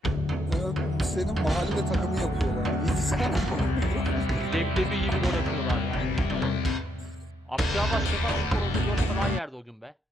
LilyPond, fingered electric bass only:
\new Staff \with { instrumentName = "Fingered electric bass" } { \clef bass \time 4/4 \key d \mixolydian \tempo 4 = 127 d,,8 r2 d,,16 r16 d,,8 r8 | r8 a,,8 fis,,8 r8 a,,8 fis,,16 r16 fis,,16 r16 c,8~ | c,4. r4 c,16 r16 c,8 r8 | r8 g,,8 e,,8 r2 r8 |
d,,8 c,8 d,,4 f,,8 a,,4. | }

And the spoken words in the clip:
Evet, senin mahalle takımı yapıyorlar. 7 tane gol nedir ama? Leblebi gibi gol atıyorlar yani. E, Akçaabat Sebat Spor olsa 4 falan yerdi o gün be.